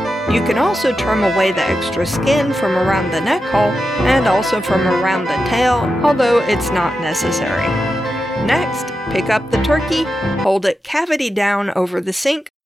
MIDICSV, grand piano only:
0, 0, Header, 1, 2, 480
1, 0, Start_track
1, 0, Key_signature, 0, "minor"
1, 0, Tempo, 462606
1, 285, Time_signature, 4, 2, 24, 8
1, 10838, End_track
2, 0, Start_track
2, 0, Title_t, "Grand piano"
2, 0, Program_c, 0, 0
2, 286, Note_on_c, 0, 52, 74
2, 288, Note_on_c, 0, 40, 72
2, 289, Note_on_c, 0, 56, 56
2, 293, Note_on_c, 0, 59, 61
2, 296, Note_on_c, 0, 68, 72
2, 489, Note_off_c, 0, 40, 0
2, 489, Note_off_c, 0, 56, 0
2, 491, Note_off_c, 0, 59, 0
2, 492, Note_off_c, 0, 52, 0
2, 492, Note_off_c, 0, 68, 0
2, 1006, Note_on_c, 0, 52, 42
2, 1010, Note_on_c, 0, 47, 50
2, 1010, Note_on_c, 0, 56, 38
2, 1010, Note_on_c, 0, 59, 40
2, 1012, Note_on_c, 0, 35, 48
2, 1013, Note_on_c, 0, 68, 46
2, 1208, Note_off_c, 0, 52, 0
2, 1210, Note_off_c, 0, 47, 0
2, 1210, Note_off_c, 0, 56, 0
2, 1210, Note_off_c, 0, 59, 0
2, 1211, Note_off_c, 0, 35, 0
2, 1212, Note_off_c, 0, 68, 0
2, 1744, Note_on_c, 0, 52, 46
2, 1745, Note_on_c, 0, 56, 36
2, 1749, Note_on_c, 0, 40, 46
2, 1749, Note_on_c, 0, 59, 34
2, 1752, Note_on_c, 0, 68, 43
2, 1940, Note_off_c, 0, 52, 0
2, 1940, Note_off_c, 0, 56, 0
2, 1942, Note_off_c, 0, 40, 0
2, 1942, Note_off_c, 0, 59, 0
2, 1944, Note_off_c, 0, 68, 0
2, 2035, Note_on_c, 0, 30, 41
2, 2094, Note_off_c, 0, 30, 0
2, 2102, Note_on_c, 0, 31, 48
2, 2154, Note_on_c, 0, 32, 56
2, 2157, Note_off_c, 0, 31, 0
2, 2207, Note_on_c, 0, 48, 59
2, 2208, Note_on_c, 0, 33, 72
2, 2209, Note_on_c, 0, 45, 64
2, 2209, Note_on_c, 0, 52, 55
2, 2212, Note_on_c, 0, 57, 50
2, 2213, Note_off_c, 0, 32, 0
2, 2213, Note_on_c, 0, 64, 68
2, 2413, Note_off_c, 0, 33, 0
2, 2413, Note_off_c, 0, 48, 0
2, 2414, Note_off_c, 0, 45, 0
2, 2414, Note_off_c, 0, 52, 0
2, 2415, Note_off_c, 0, 57, 0
2, 2416, Note_off_c, 0, 64, 0
2, 2935, Note_on_c, 0, 28, 54
2, 2937, Note_on_c, 0, 48, 40
2, 2937, Note_on_c, 0, 52, 36
2, 2938, Note_on_c, 0, 57, 43
2, 2939, Note_on_c, 0, 40, 47
2, 2941, Note_on_c, 0, 64, 49
2, 3136, Note_off_c, 0, 28, 0
2, 3137, Note_off_c, 0, 48, 0
2, 3137, Note_off_c, 0, 52, 0
2, 3138, Note_off_c, 0, 40, 0
2, 3138, Note_off_c, 0, 57, 0
2, 3139, Note_off_c, 0, 64, 0
2, 3663, Note_on_c, 0, 48, 40
2, 3666, Note_on_c, 0, 33, 46
2, 3666, Note_on_c, 0, 45, 50
2, 3666, Note_on_c, 0, 52, 39
2, 3666, Note_on_c, 0, 57, 38
2, 3668, Note_on_c, 0, 64, 46
2, 3860, Note_off_c, 0, 48, 0
2, 3861, Note_off_c, 0, 45, 0
2, 3861, Note_off_c, 0, 52, 0
2, 3862, Note_off_c, 0, 33, 0
2, 3862, Note_off_c, 0, 57, 0
2, 3863, Note_off_c, 0, 64, 0
2, 4141, Note_on_c, 0, 50, 55
2, 4144, Note_on_c, 0, 53, 58
2, 4145, Note_on_c, 0, 47, 77
2, 4148, Note_on_c, 0, 35, 75
2, 4149, Note_on_c, 0, 59, 58
2, 4149, Note_on_c, 0, 65, 71
2, 4338, Note_off_c, 0, 50, 0
2, 4339, Note_off_c, 0, 47, 0
2, 4339, Note_off_c, 0, 53, 0
2, 4341, Note_off_c, 0, 35, 0
2, 4342, Note_off_c, 0, 59, 0
2, 4342, Note_off_c, 0, 65, 0
2, 4855, Note_on_c, 0, 29, 52
2, 4855, Note_on_c, 0, 53, 41
2, 4856, Note_on_c, 0, 41, 55
2, 4856, Note_on_c, 0, 50, 45
2, 4856, Note_on_c, 0, 59, 42
2, 4860, Note_on_c, 0, 65, 48
2, 5053, Note_off_c, 0, 29, 0
2, 5053, Note_off_c, 0, 53, 0
2, 5054, Note_off_c, 0, 41, 0
2, 5054, Note_off_c, 0, 50, 0
2, 5054, Note_off_c, 0, 59, 0
2, 5056, Note_off_c, 0, 65, 0
2, 5573, Note_on_c, 0, 47, 54
2, 5573, Note_on_c, 0, 50, 37
2, 5573, Note_on_c, 0, 53, 38
2, 5575, Note_on_c, 0, 35, 53
2, 5575, Note_on_c, 0, 65, 43
2, 5577, Note_on_c, 0, 59, 39
2, 5771, Note_off_c, 0, 47, 0
2, 5771, Note_off_c, 0, 50, 0
2, 5771, Note_off_c, 0, 53, 0
2, 5772, Note_off_c, 0, 35, 0
2, 5772, Note_off_c, 0, 65, 0
2, 5773, Note_off_c, 0, 59, 0
2, 5873, Note_on_c, 0, 37, 41
2, 5930, Note_off_c, 0, 37, 0
2, 5934, Note_on_c, 0, 38, 54
2, 5990, Note_off_c, 0, 38, 0
2, 5994, Note_on_c, 0, 39, 64
2, 6050, Note_off_c, 0, 39, 0
2, 6052, Note_on_c, 0, 40, 73
2, 6053, Note_on_c, 0, 56, 59
2, 6054, Note_on_c, 0, 50, 69
2, 6054, Note_on_c, 0, 52, 72
2, 6056, Note_on_c, 0, 59, 61
2, 6059, Note_on_c, 0, 64, 74
2, 6251, Note_off_c, 0, 40, 0
2, 6251, Note_off_c, 0, 56, 0
2, 6252, Note_off_c, 0, 50, 0
2, 6252, Note_off_c, 0, 52, 0
2, 6253, Note_off_c, 0, 59, 0
2, 6254, Note_off_c, 0, 64, 0
2, 6763, Note_on_c, 0, 56, 40
2, 6764, Note_on_c, 0, 35, 51
2, 6765, Note_on_c, 0, 47, 56
2, 6765, Note_on_c, 0, 50, 46
2, 6767, Note_on_c, 0, 64, 49
2, 6768, Note_on_c, 0, 59, 43
2, 6964, Note_off_c, 0, 56, 0
2, 6965, Note_off_c, 0, 35, 0
2, 6965, Note_off_c, 0, 47, 0
2, 6966, Note_off_c, 0, 50, 0
2, 6966, Note_off_c, 0, 64, 0
2, 6967, Note_off_c, 0, 59, 0
2, 7488, Note_on_c, 0, 50, 45
2, 7488, Note_on_c, 0, 59, 36
2, 7489, Note_on_c, 0, 40, 48
2, 7489, Note_on_c, 0, 52, 49
2, 7489, Note_on_c, 0, 56, 37
2, 7493, Note_on_c, 0, 64, 45
2, 7686, Note_off_c, 0, 50, 0
2, 7686, Note_off_c, 0, 59, 0
2, 7687, Note_off_c, 0, 40, 0
2, 7687, Note_off_c, 0, 52, 0
2, 7687, Note_off_c, 0, 56, 0
2, 7689, Note_off_c, 0, 64, 0
2, 7789, Note_on_c, 0, 30, 40
2, 7839, Note_on_c, 0, 31, 47
2, 7845, Note_off_c, 0, 30, 0
2, 7890, Note_on_c, 0, 32, 52
2, 7900, Note_off_c, 0, 31, 0
2, 7951, Note_on_c, 0, 52, 53
2, 7952, Note_on_c, 0, 57, 52
2, 7953, Note_on_c, 0, 48, 58
2, 7954, Note_on_c, 0, 33, 67
2, 7955, Note_off_c, 0, 32, 0
2, 7955, Note_on_c, 0, 45, 72
2, 7955, Note_on_c, 0, 64, 69
2, 8156, Note_off_c, 0, 52, 0
2, 8157, Note_off_c, 0, 48, 0
2, 8157, Note_off_c, 0, 57, 0
2, 8158, Note_off_c, 0, 33, 0
2, 8158, Note_off_c, 0, 45, 0
2, 8158, Note_off_c, 0, 64, 0
2, 8670, Note_on_c, 0, 48, 45
2, 8675, Note_on_c, 0, 52, 39
2, 8675, Note_on_c, 0, 57, 40
2, 8676, Note_on_c, 0, 28, 50
2, 8676, Note_on_c, 0, 40, 49
2, 8679, Note_on_c, 0, 64, 47
2, 8876, Note_off_c, 0, 48, 0
2, 8879, Note_off_c, 0, 40, 0
2, 8879, Note_off_c, 0, 52, 0
2, 8879, Note_off_c, 0, 57, 0
2, 8880, Note_off_c, 0, 28, 0
2, 8881, Note_off_c, 0, 64, 0
2, 9402, Note_on_c, 0, 52, 33
2, 9403, Note_on_c, 0, 33, 49
2, 9406, Note_on_c, 0, 48, 39
2, 9408, Note_on_c, 0, 57, 38
2, 9408, Note_on_c, 0, 64, 43
2, 9410, Note_on_c, 0, 45, 45
2, 9606, Note_off_c, 0, 52, 0
2, 9607, Note_off_c, 0, 33, 0
2, 9608, Note_off_c, 0, 48, 0
2, 9609, Note_off_c, 0, 57, 0
2, 9609, Note_off_c, 0, 64, 0
2, 9610, Note_off_c, 0, 45, 0
2, 9887, Note_on_c, 0, 48, 77
2, 9889, Note_on_c, 0, 52, 54
2, 9891, Note_on_c, 0, 36, 70
2, 9891, Note_on_c, 0, 64, 65
2, 9892, Note_on_c, 0, 55, 51
2, 10090, Note_off_c, 0, 48, 0
2, 10090, Note_off_c, 0, 52, 0
2, 10091, Note_off_c, 0, 36, 0
2, 10091, Note_off_c, 0, 64, 0
2, 10092, Note_off_c, 0, 55, 0
2, 10607, Note_on_c, 0, 31, 51
2, 10607, Note_on_c, 0, 43, 48
2, 10608, Note_on_c, 0, 48, 43
2, 10609, Note_on_c, 0, 55, 38
2, 10611, Note_on_c, 0, 52, 40
2, 10613, Note_on_c, 0, 64, 50
2, 10809, Note_off_c, 0, 31, 0
2, 10809, Note_off_c, 0, 43, 0
2, 10810, Note_off_c, 0, 48, 0
2, 10811, Note_off_c, 0, 52, 0
2, 10811, Note_off_c, 0, 55, 0
2, 10812, Note_off_c, 0, 64, 0
2, 10838, End_track
0, 0, End_of_file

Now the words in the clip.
You can also trim away the extra skin from around the neck hole and also from around the tail, although it's not necessary. Next, pick up the turkey, hold it cavity down over the sink,